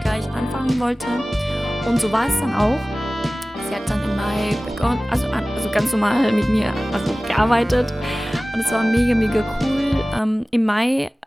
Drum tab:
HH |x---x---x---x---|x---x---x---x---|x---x---x---x---|x---x---x---x---|
SD |----o------ooo--|----o------ooo--|----o------oo---|----o-------oo--|
BD |o-------o-----o-|o-------o-----o-|o-------o-----o-|o-------o-----o-|